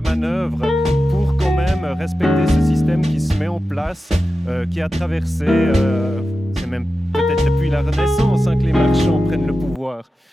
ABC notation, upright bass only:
X:1
M:4/4
L:1/8
Q:"Swing" 1/4=74
K:Fphr
V:1 name="Upright bass" clef=bass
E,,2 D,,2 F,,2 E,,2 | =G,, z F,,2 =E,,2 G,,2 | F,,2 D,,2 C,,2 A,,,2 |]